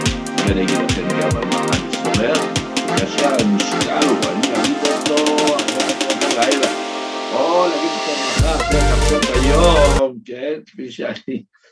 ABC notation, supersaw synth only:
X:1
M:4/4
L:1/16
Q:"Swing 16ths" 1/4=144
K:Gm
V:1 name="Supersaw synth"
[E,EGcf] z2 [E,EGcf]3 [E,EGce] z2 [E,EGce]4 [E,EGcb]3 | [F,EGAf] z2 [F,EGAf]3 [F,EGAe] z [F,EGAf] z2 [F,EGAf]3 [F,EGAe] z | [F,EGAf] z2 [F,EGAf]3 [F,EGAe] z [F,EGAf] z2 [F,EGAf]3 [F,EGAe] z | [F,EGAf] z2 [F,EGAf] [F,EGAf] z2 [F,EGAf] [F,EGAf] z2 [F,EGAf] [F,EGAf] z2 [F,EGAf] |
z16 | [G,DABf] z2 [G,DABf]3 [G,DABd] z2 [G,DABd] [G,DABd]3 [G,DABg] [G,DABf]2 |]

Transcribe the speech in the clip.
ואני אגיד לכם גם על מה אני סומך, שכאשר המשקל הוא, האם להגיד אותו אחרי חצות הלילה, או להגיד אותו מחר אחרי חצות היום, כן, כפי שאני,